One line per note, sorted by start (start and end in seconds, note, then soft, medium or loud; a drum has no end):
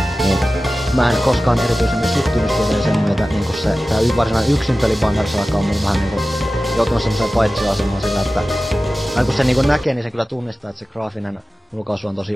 0.00 0.11 F2 loud
0.00 0.18 F5 medium
0.00 0.18 A5 loud
0.19 0.54 C2 medium
0.19 0.40 C4 medium
0.19 0.40 F4 medium
0.19 0.40 A4 medium
0.19 0.41 F5 medium
0.19 0.43 A5 medium
0.19 closed hi-hat medium
0.31 cross-stick medium
0.31 closed hi-hat medium
0.42 0.64 D#5 medium
0.42 0.66 G5 loud
0.42 kick loud
0.42 closed hi-hat medium
0.54 0.61 C4 medium
0.54 0.61 F4 medium
0.54 0.61 A4 medium
0.64 0.91 C2 medium
0.64 0.86 C4 medium
0.64 0.86 F4 medium
0.64 0.86 A4 medium
0.64 1.09 D5 medium
0.64 1.13 F5 loud
0.64 cross-stick medium
0.64 closed hi-hat medium
0.76 closed hi-hat medium
0.87 kick medium
0.87 closed hi-hat medium
1.00 1.26 C2 medium
1.00 1.21 C4 medium
1.00 1.21 F4 medium
1.00 1.21 A4 medium
1.10 1.55 A#4 medium
1.10 1.59 D#5 medium
1.10 cross-stick medium
1.10 closed hi-hat medium
1.22 closed hi-hat medium
1.33 1.61 A#1 loud
1.33 1.75 D#4 medium
1.33 1.75 F4 medium
1.33 1.75 A#4 medium
1.33 kick loud
1.33 closed hi-hat medium
1.57 1.65 D5 medium
1.57 1.65 F5 medium
1.57 cross-stick medium
1.57 closed hi-hat medium
1.66 1.95 A#1 loud
1.66 1.72 F5 medium
1.66 closed hi-hat medium
1.73 1.78 F5 medium
1.80 1.86 F5 medium
1.80 kick medium
1.80 closed hi-hat medium
1.88 1.94 F5 medium
1.95 2.02 F5 medium
2.02 2.21 F2 medium
2.02 2.24 D#4 medium
2.02 2.24 F4 medium
2.02 2.24 A#4 medium
2.02 2.10 F5 medium
2.02 closed hi-hat medium
2.11 2.19 F5 medium
2.11 cross-stick medium
2.11 closed hi-hat medium
2.25 2.44 D#2 loud
2.25 2.36 D#4 medium
2.25 2.36 G4 medium
2.25 2.36 A#4 medium
2.25 2.34 A#4 medium
2.25 2.33 D#5 medium
2.25 kick loud
2.25 closed hi-hat medium
2.34 2.45 D#4 medium
2.34 2.41 D#5 medium
2.39 2.45 G4 medium
2.39 2.45 C5 medium
2.39 2.48 D#5 medium
2.48 2.75 A#1 medium
2.48 2.70 D#4 medium
2.48 2.70 G4 medium
2.48 2.70 C5 medium
2.48 2.56 D#5 medium
2.48 cross-stick medium
2.48 closed hi-hat medium
2.57 2.64 D#5 medium
2.57 closed hi-hat medium
2.66 2.71 D#5 medium
2.71 2.78 D#5 medium
2.71 kick medium
2.71 snare medium
2.79 2.87 D#5 medium
2.84 3.10 D#3 medium
2.84 3.05 D#4 medium
2.84 3.06 G4 medium
2.84 3.06 A#4 medium
2.94 mid tom loud
3.07 floor tom medium
3.18 3.53 D#2 loud
3.18 3.39 D#4 medium
3.18 3.39 G4 medium
3.18 3.39 A#4 loud
3.18 kick loud
3.18 closed hi-hat medium
3.31 cross-stick medium
3.41 3.48 A#4 medium
3.41 closed hi-hat medium
3.49 3.57 A#4 medium
3.53 3.87 D#4 medium
3.53 3.88 G4 medium
3.53 3.88 A#4 medium
3.53 closed hi-hat medium
3.58 3.63 A#4 medium
3.64 3.82 D#3 loud
3.64 3.70 A#4 medium
3.64 kick medium
3.64 closed hi-hat medium
3.72 3.77 A#4 medium
3.76 3.85 A#4 medium
3.76 cross-stick medium
3.86 4.22 D#2 medium
3.86 3.93 A#4 medium
3.86 closed hi-hat medium
3.94 4.02 A#4 medium
4.00 closed hi-hat medium
4.09 4.25 D#4 medium
4.09 4.25 G4 soft
4.09 4.25 A#4 medium
4.09 4.53 C5 loud
4.09 kick loud
4.09 cross-stick medium
4.09 closed hi-hat medium
4.33 4.60 D#2 medium
4.33 4.55 D#4 medium
4.33 4.55 G4 medium
4.33 4.55 A#4 medium
4.33 closed hi-hat medium
4.46 closed hi-hat medium
4.56 kick medium
4.56 cross-stick medium
4.56 closed hi-hat medium
4.68 4.94 C2 medium
4.68 4.89 D#4 medium
4.68 4.90 G4 medium
4.68 4.89 C5 medium
4.79 cross-stick medium
4.79 closed hi-hat medium
4.92 closed hi-hat medium
5.02 5.37 D#2 loud
5.02 5.23 D#4 medium
5.02 5.23 G4 medium
5.02 5.23 A#4 medium
5.02 kick loud
5.02 closed hi-hat medium
5.14 cross-stick medium
5.26 closed hi-hat medium
5.37 5.72 D#4 medium
5.37 5.72 G4 medium
5.37 5.72 A#4 loud
5.37 closed hi-hat medium
5.48 5.66 D#3 medium
5.48 kick medium
5.48 closed hi-hat medium
5.61 cross-stick medium
5.71 6.07 D#2 medium
5.71 closed hi-hat medium
5.84 closed hi-hat medium
5.94 6.10 D#4 medium
5.94 6.10 G4 medium
5.94 6.10 A#4 medium
5.94 kick loud
5.94 cross-stick medium
5.94 closed hi-hat medium
6.17 6.45 D#2 medium
6.17 6.39 D#4 medium
6.17 6.39 G4 medium
6.17 6.25 C5 loud
6.17 6.39 C5 medium
6.17 closed hi-hat medium
6.26 6.32 C5 medium
6.30 6.40 C5 medium
6.30 closed hi-hat medium
6.41 6.47 C5 medium
6.41 kick medium
6.41 cross-stick medium
6.41 closed hi-hat medium
6.48 6.56 C5 medium
6.53 6.79 A#1 medium
6.53 6.74 D#4 medium
6.53 6.74 G4 soft
6.53 6.74 A#4 medium
6.57 6.62 C5 medium
6.63 6.69 C5 medium
6.63 cross-stick medium
6.63 closed hi-hat medium
6.70 6.79 C5 medium
6.77 closed hi-hat soft
6.87 7.22 G#1 loud
6.87 7.08 D#4 medium
6.87 7.08 G#4 medium
6.87 7.30 A#4 loud
6.87 7.08 C5 medium
6.87 kick loud
6.87 closed hi-hat medium
6.99 cross-stick medium
7.10 closed hi-hat medium
7.21 7.56 D#4 medium
7.21 7.56 G#4 medium
7.21 7.56 C5 medium
7.21 closed hi-hat soft
7.33 7.51 G#2 loud
7.33 kick medium
7.33 closed hi-hat medium
7.45 cross-stick medium
7.56 7.92 G#1 medium
7.56 8.04 D5 medium
7.56 closed hi-hat medium
7.68 closed hi-hat medium
7.79 7.94 D#4 medium
7.79 7.94 G#4 soft
7.79 7.94 C5 medium
7.79 kick loud
7.79 cross-stick medium
7.79 closed hi-hat medium
8.02 8.30 G#1 medium
8.02 8.23 D#4 medium
8.02 8.24 G#4 medium
8.02 8.24 C5 medium
8.02 8.49 D#5 loud
8.02 closed hi-hat medium
8.15 closed hi-hat medium
8.26 kick medium
8.26 cross-stick medium
8.26 closed hi-hat medium
8.38 8.64 F1 medium
8.38 8.58 D#4 medium
8.38 8.59 G#4 medium
8.38 8.59 C5 medium
8.48 8.73 D#5 loud
8.48 cross-stick medium
8.48 closed hi-hat medium
8.61 closed hi-hat medium
8.71 9.07 G#1 loud
8.71 8.92 D#4 medium
8.71 8.93 G#4 medium
8.71 8.80 A#4 medium
8.71 8.93 C5 medium
8.71 kick loud
8.71 closed hi-hat medium
8.82 8.88 A#4 medium
8.82 cross-stick medium
8.89 8.94 A#4 medium
8.94 9.02 A#4 medium
8.94 closed hi-hat medium
9.04 9.10 A#4 medium
9.04 closed hi-hat medium
9.08 9.41 D#4 medium
9.08 9.41 G#4 medium
9.08 9.17 A#4 medium
9.08 9.41 C5 medium
9.17 9.35 G#2 loud
9.17 9.25 A#4 medium
9.17 kick medium
9.17 closed hi-hat medium
9.26 9.33 A#4 medium
9.26 cross-stick medium
9.41 9.76 G#1 medium
9.41 closed hi-hat medium
9.53 closed hi-hat medium
9.63 9.78 D#4 medium
9.63 9.78 G#4 medium
9.63 9.78 D5 medium
9.63 kick loud
9.63 cross-stick medium
9.63 closed hi-hat medium